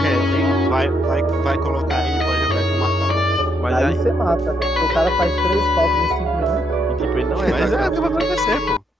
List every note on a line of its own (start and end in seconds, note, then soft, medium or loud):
0.00 0.66 F#2 medium
0.00 0.66 C#4 medium
0.00 3.37 D#4 medium
0.00 3.37 E4 soft
0.00 3.37 G#4 medium
0.00 3.37 A#4 medium
0.07 0.30 D#4 soft
0.07 0.31 E4 soft
0.07 0.31 G#4 soft
0.07 0.31 C#5 soft
0.37 0.61 D#4 medium
0.37 0.61 E4 medium
0.37 0.61 G#4 medium
0.37 0.62 A#4 medium
0.42 0.99 F#4 medium
0.67 1.56 E2 medium
0.67 0.90 D#4 medium
0.67 0.91 E4 medium
0.67 0.91 G#4 medium
0.67 0.92 A#4 medium
0.97 1.21 D#4 medium
0.97 1.21 E4 medium
0.97 1.21 G#4 medium
0.97 1.22 A#4 medium
1.04 1.31 D5 medium
1.26 1.50 D#4 medium
1.26 1.50 E4 medium
1.26 1.50 G#4 medium
1.26 1.51 A#4 medium
1.33 1.75 C#5 medium
1.57 2.46 D#2 medium
1.57 1.81 D#4 medium
1.57 1.81 E4 soft
1.57 1.81 G#4 soft
1.57 1.82 A#4 medium
1.87 2.11 D#4 soft
1.87 2.11 E4 soft
1.87 2.11 G#4 soft
1.87 2.11 C#5 soft
1.87 2.19 F#5 medium
2.17 2.41 D#4 soft
2.17 2.41 E4 soft
2.17 2.41 G#4 soft
2.17 2.42 A#4 medium
2.21 2.50 D#5 medium
2.47 3.36 F#2 medium
2.47 2.71 D#4 soft
2.47 2.71 E4 soft
2.47 2.72 G#4 soft
2.47 2.72 A#4 soft
2.52 3.09 C#5 medium
2.77 3.01 D#4 soft
2.77 3.01 E4 soft
2.77 3.02 G#4 soft
2.77 3.02 A#4 soft
3.08 3.31 D#4 soft
3.08 3.32 E4 soft
3.08 3.32 G#4 soft
3.08 3.32 C#5 soft
3.08 3.39 D5 medium
3.37 4.27 E2 medium
3.37 3.61 D4 medium
3.37 3.69 D#4 soft
3.37 3.61 F#4 medium
3.37 3.69 G4 soft
3.37 3.62 G#4 medium
3.37 3.69 A4 medium
3.37 3.62 C#5 medium
3.37 3.69 D5 medium
3.68 3.92 D4 medium
3.68 6.97 D4 medium
3.68 3.92 F#4 medium
3.68 6.98 F#4 medium
3.68 3.92 G#4 medium
3.68 6.98 G#4 medium
3.68 3.92 C#5 medium
3.68 6.98 C#5 medium
3.97 4.21 D4 medium
3.97 4.21 F#4 medium
3.97 4.22 G#4 medium
3.97 4.22 C#5 medium
4.27 5.17 B1 medium
4.27 4.51 D4 medium
4.27 4.51 F#4 medium
4.27 4.51 G#4 medium
4.27 4.52 C#5 medium
4.56 4.81 D4 soft
4.56 4.81 F#4 soft
4.56 4.82 G#4 soft
4.56 4.82 C#5 medium
4.62 4.76 C#5 medium
4.76 4.90 B4 medium
4.87 5.11 D4 medium
4.87 5.11 F#4 soft
4.87 5.12 G#4 soft
4.87 5.12 C#5 medium
4.91 5.05 C#5 medium
5.08 5.21 B4 medium
5.18 6.07 D2 medium
5.18 5.42 D4 soft
5.18 5.42 F#4 soft
5.18 5.42 G#4 soft
5.18 5.43 C#5 soft
5.23 5.38 C#5 medium
5.38 5.51 B4 medium
5.49 5.72 D4 soft
5.49 5.73 F#4 soft
5.49 5.73 G#4 soft
5.49 5.73 C#5 medium
5.53 6.10 B4 medium
5.78 6.02 D4 soft
5.78 6.03 F#4 soft
5.78 6.03 G#4 soft
5.78 6.03 D5 medium
6.08 6.98 C#2 medium
6.08 6.32 D4 soft
6.08 6.32 F#4 soft
6.08 6.33 G#4 soft
6.08 6.33 E5 soft
6.08 6.25 F#5 medium
6.26 6.40 F5 medium
6.40 6.63 D4 medium
6.40 6.63 F#4 medium
6.40 6.63 G#4 soft
6.40 6.64 B4 medium
6.40 6.56 E5 medium
6.56 6.71 B4 medium
6.68 6.92 D4 medium
6.68 6.92 F#4 medium
6.68 6.93 G#4 medium
6.68 6.93 B4 medium
6.73 6.90 D5 medium
6.90 7.02 B4 medium
7.00 7.88 B1 medium
7.00 7.23 D#4 medium
7.00 7.30 E4 soft
7.00 7.23 G#4 medium
7.00 7.23 A4 medium
7.00 7.29 A4 medium
7.00 7.31 A#4 medium
7.00 7.24 C#5 medium
7.00 7.30 D5 medium
7.04 7.17 F#4 medium
7.20 7.36 A4 medium
7.28 8.77 D#3 medium
7.28 7.52 D#4 medium
7.28 7.52 G#4 medium
7.28 8.77 G#4 medium
7.28 7.52 A4 medium
7.28 8.77 A4 soft
7.28 7.53 C#5 medium
7.28 8.77 C#5 medium
7.36 7.48 F#4 medium
7.50 7.62 B3 medium
7.58 7.82 D#4 medium
7.58 7.82 G#4 medium
7.58 7.82 A4 medium
7.58 7.83 B4 medium
7.63 7.91 D4 medium
7.88 8.77 F#1 medium
7.88 8.12 D#4 medium
7.88 8.12 G#4 medium
7.88 8.13 A4 medium
7.88 8.13 C#5 medium
7.93 8.21 D#4 medium
8.20 8.43 D#4 soft
8.20 8.43 G#4 soft
8.20 8.43 A4 soft
8.20 8.37 C#5 medium
8.20 8.43 C#5 medium
8.37 8.52 B4 medium
8.48 8.72 D#4 soft
8.48 8.72 G#4 soft
8.48 8.73 A4 soft
8.48 8.73 C#5 medium
8.52 8.67 C#5 medium
8.67 8.77 B4 medium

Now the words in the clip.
é bem isso. Vai, vai, vai colocar ele pra jogar de marcador. Mas aí, aí você mata, né? Porque o cara faz três faltas em 5 minutos. E tipo, ele não é. Mas é o que vai acontecer, pô.